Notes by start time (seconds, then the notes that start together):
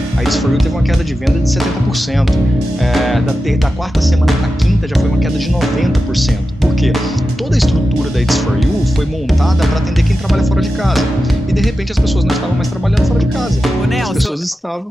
0.13 B1
0.26 F#3 A3 C#4 D4, muted fingered electric bass stroke, snare, clap, closed hi-hat
0.34 D#4
0.47 B2
0.60 kick, closed hi-hat
0.80 B1
0.94 kick, closed hi-hat
1.26 B1 F#3 A3 C#4 D#4, kick, closed hi-hat
1.61 snare, clap, closed hi-hat
1.80 B2
1.95 closed hi-hat
2.14 A1
2.27 B1 F#3 A3 C#4 D#4, kick, closed hi-hat
2.61 open hi-hat
2.81 B1
2.94 F#3 A3 C#4 D#4, muted fingered electric bass stroke, snare, clap, closed hi-hat
3.14 B2
3.28 closed hi-hat
3.48 B1
3.62 kick, closed hi-hat
3.95 D#2 F#3 A3 C#4 D#4, kick, closed hi-hat
4.28 B1, snare, clap, closed hi-hat
4.62 A1, kick, closed hi-hat
4.95 B1 F#3 A3 C#4 D#4, kick, closed hi-hat
5.29 open hi-hat
5.49 B1
5.62 F#3 A3 C#4 D#4, muted fingered electric bass stroke, snare, clap, closed hi-hat
5.83 B2
5.95 kick, closed hi-hat
6.16 B1
6.29 kick, closed hi-hat
6.61 B1 F#3 A3 C#4 D#4, kick, closed hi-hat
6.96 snare, clap, closed hi-hat
7.16 B2
7.29 closed hi-hat
7.49 A1
7.62 B1 F#3 A3 C#4 D#4, kick, closed hi-hat
7.96 open hi-hat
8.15 B1
8.28 F#3 A3 C#4 D#4, muted fingered electric bass stroke, snare, clap, closed hi-hat
8.48 B2
8.62 kick, open hi-hat
8.83 B1
8.96 kick, closed hi-hat
9.29 D#2 F#3 A3 C#4 D#4, kick, open hi-hat
9.63 B1, snare, clap, closed hi-hat
9.96 A1, kick, open hi-hat
10.29 B1 F#3 A3 C#4 D#4, kick, closed hi-hat
10.63 open hi-hat
10.84 B1
10.96 F#3 A3 C#4 D#4, snare, clap, closed hi-hat
11.17 B2
11.30 kick, closed hi-hat
11.51 B1
11.63 kick, closed hi-hat
11.97 B1 F#3 A3 C#4 D#4, kick, closed hi-hat
12.31 snare, clap, closed hi-hat
12.51 B2
12.64 closed hi-hat
12.84 A1
12.97 B1 F#3 A3 C#4 D#4, kick, closed hi-hat
13.31 open hi-hat
13.51 B1
13.64 F#3 A3 C#4 F#4, muted fingered electric bass stroke, snare, clap, closed hi-hat
13.84 B2
13.98 closed hi-hat
14.18 B1